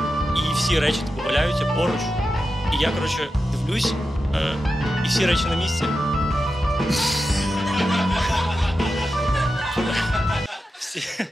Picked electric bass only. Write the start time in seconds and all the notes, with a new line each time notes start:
Already playing: D2
0.38 B1
0.86 G1
1.37 B1
1.85 A1
2.36 G1
2.85 F#1
3.16 muted picked electric bass stroke
3.35 B1
3.83 C#2
4.34 D2
4.82 B1
5.33 E2
5.81 D2
6.31 C#2
6.80 D2
7.30 G2
7.78 F#2
8.29 E2
8.78 C#2
9.28 B1
9.57 muted picked electric bass stroke
9.76 A1
10.28 G1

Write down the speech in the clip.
і всі речі типу, валяються поруч. І я, коротше, дивлюсь, і всі речі на місці. Всі,